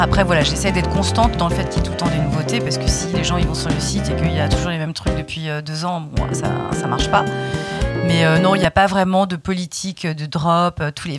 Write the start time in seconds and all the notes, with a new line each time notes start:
Already playing: G3 C4 F4 C5
0.00 C2 A3 D4 G4
0.13 C2, kick, ride, muted conga, low conga
0.28 A3 D4 G4
0.40 C2 D#3 A3 D4 G4, snare, ride
0.54 low conga
0.67 D#3 A3 D4 G4 A5, ride, muted conga, high conga
0.82 D#2 G3 A3 C4 D4 F4 G4 A4, low conga
0.95 ride, low conga
1.09 G2 A3 D4 G4 G5
1.22 C2 D#3 A3 D4 G4 F5, kick, ride, muted conga
1.35 A4, low conga
1.49 C2 D#3 G3 A3 C4 D4 F4 G4 A4 C5, ride, high conga
1.63 A3 D4 G4 D#5
1.76 F2 D5, kick, ride, muted conga, low conga
1.92 A3 D4 G4 D#5
2.03 C2 D#3 A3 D4 G4 E5, snare, ride
2.19 F5, low conga
2.32 C3 D#3 A3 D4 G4 D#5, ride, muted conga, high conga
2.46 G3 A3 C4 D4 F4 G4 C5, low conga
2.59 C5, ride
2.73 A3 D4 G4 D#5
2.87 C2 D#3 A3 D4 G4 D5, kick, ride, muted conga
3.00 G4, low conga
3.13 C2 D#3 G3 A3 C4 D4 F4 G4 C5, ride, high conga
3.28 C2 A3 D4 G4
3.41 C2, kick, ride, muted conga, low conga
3.57 A3 D4 G4
3.69 C2 D#3 A3 D4 G4, snare, ride
3.83 low conga
3.96 D#3 A3 D4 G4 D#5, ride, muted conga
4.10 D#2 G3 A3 C4 D4 F4 G4 C5 E5, low conga
4.24 F5, ride, low conga
4.38 G2 A3 D4 G4 G5
4.51 C2 A3 C4 D#4 G4 C5 D#5 G5, kick, snare, muted conga
5.06 C2 A3 C4 D#4 G4 C5 D#5 G5, kick, snare, muted conga
6.16 C3 D#3 A#3 D4 G4, kick, closed hi-hat, muted conga
6.31 F3 A#3 D#4 G4, low conga
6.44 C3 F3 F4, closed hi-hat, high conga, low conga
6.71 D#3 F3 G3 A#3 D4 D#4 F4 G4, closed hi-hat, muted conga, low conga
6.87 low conga
6.99 D#3 G3 A#3 D4 G4, kick, snare, closed hi-hat
7.13 low conga
7.26 C3, closed hi-hat, muted conga, high conga, low conga
7.41 low conga
7.53 D#3 A#3 D4 G4, closed hi-hat, low conga
7.67 muted fretless electric bass stroke
7.81 A#2 F3 A#3 C#4 G#4 C#5, kick, closed hi-hat, muted conga
7.95 F3 A#3 D#4 G#4, low conga
8.08 A#2, closed hi-hat, high conga, low conga
8.36 D#3 F3 A#3 C#4 D#4 G4 G#4, closed hi-hat, muted conga, low conga
8.49 low conga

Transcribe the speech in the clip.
Après, voilà, j'essaie d'être constante dans le fait qu'il y ait tout le temps des nouveautés, parce que si les gens ils vont sur le site et qu'il y a toujours les mêmes trucs depuis euh, deux ans, bon, ça ça marche pas. Mais euh, non, il n'y a pas vraiment de politique de drop euh, tous les